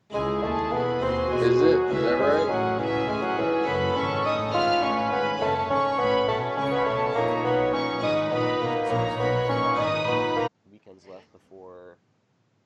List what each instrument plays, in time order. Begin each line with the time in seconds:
0.10 cello section C#2, harpsichord G#3 E4 G#4, bassoon G#3, violin section G#5
0.14 double bass section C#2, harpsichord C#2, viola section E4, violin section G#4
0.43 cello section D#2, double bass section D#2, harpsichord D#2, bassoon A3, violin section A5
0.72 double bass section E1, cello section E2, harpsichord E2, bassoon B3, violin section B5
0.99 cello section D#2, double bass section D#2, harpsichord G#3 F#4 G#4, bassoon C4, violin section C6
1.03 harpsichord D#2, viola section F#4, violin section G#4
1.31 double bass section E1, cello section E2, harpsichord E2, bassoon G#3, violin section G#5
1.61 double bass section D#2, cello section D#2, harpsichord D#2, bassoon F#3, violin section F#5
1.86 harpsichord G#3 C#4 C#5
1.91 cello section C#2, double bass section C#2, harpsichord C#2, bassoon E3, viola section C#4, violin section G#4 E5
2.20 double bass section F#1, cello section F#2, harpsichord F#2, bassoon G#3, violin section G#5
2.49 double bass section A1, cello section A2, harpsichord A2, bassoon F#3, violin section F#5
2.79 double bass section C#2, cello section C#3, harpsichord C#3, bassoon E3, viola section C#4, violin section G#4 E5
3.07 double bass section A1, cello section A2, harpsichord A2, bassoon G#3, violin section G#5
3.22 bassoon F#3, violin section F#5
3.37 double bass section G#1, harpsichord G#2, cello section G#2, bassoon E3, violin section E5
3.63 harpsichord A3 C#4 C#5, bassoon B3, violin section B5
3.67 double bass section F#1, cello section F#2, harpsichord F#2, viola section C#4, violin section A4
3.96 double bass section G#1, harpsichord G#2, cello section G#2, bassoon C#4, violin section C#6
4.24 double bass section A1, harpsichord A2, cello section A2, bassoon D#4, violin section D#6
4.48 harpsichord G#3 B3 C#4
4.53 double bass section G#1, cello section G#2, harpsichord G#2 C#5, viola section C#4, bassoon F4, violin section B4 F6
4.82 double bass section A1, harpsichord A2, cello section A2, bassoon C#4, violin section C#6
5.12 double bass section G#1, cello section G#2, harpsichord G#2, bassoon B3, violin section B5
5.37 double bass section F#1, harpsichord A3 C#4 C#5
5.41 cello section F#2, harpsichord F#2, bassoon A3, viola section C#4, violin section C#5 A5
5.70 double bass section G#1, cello section G#2, harpsichord G#2, bassoon C#4, violin section C#6
5.99 double bass section A1, cello section A2, harpsichord A2, bassoon B3, violin section B5
6.28 double bass section B1, cello section B2, harpsichord B2, bassoon A3, viola section C#4, violin section C#5 A5
6.57 double bass section C#2, cello section C#3, harpsichord C#3, bassoon C#4, violin section C#6
6.71 bassoon B3, violin section B5
6.86 double bass section B1, cello section B2, harpsichord B2, bassoon A3, violin section A5
7.12 double bass section A#1, harpsichord A#2 D#4 C#5, cello section A#2, bassoon A#3, viola section D#4, violin section C#5 A#5
7.44 double bass section B1, cello section B2, harpsichord B2, bassoon B3, violin section B5
7.73 double bass section A#1, cello section A#2, harpsichord A#2, bassoon C#4, violin section C#6
7.98 harpsichord G#3 D#4 B4
8.02 double bass section G#1, cello section G#2, harpsichord G#2, viola section D#4, bassoon D#4, violin section B4 D#6
8.31 double bass section A#1, harpsichord A#2, cello section A#2, bassoon B3, violin section B5
8.61 double bass section B1, harpsichord B2, cello section B2, bassoon A#3, violin section A#5
8.86 double bass section A#1, harpsichord A#2 D#4 C#5, cello section A#2, bassoon A#3, violin section C#5
8.90 viola section D#4, violin section A#5
9.19 double bass section B1, harpsichord B2, cello section B2, bassoon B3, violin section B5
9.49 double bass section A#1, harpsichord A#2, cello section A#2, bassoon C#4, violin section C#6
9.73 harpsichord G#3 D#4 B4
9.78 double bass section G#1, harpsichord G#2, cello section G#2, viola section D#4, bassoon D#4, violin section B4 D#6
10.07 double bass section A#1, cello section A#2, harpsichord A#2, bassoon B3, violin section B5
10.36 double bass section B1, cello section B2, harpsichord B2, bassoon A#3, violin section A#5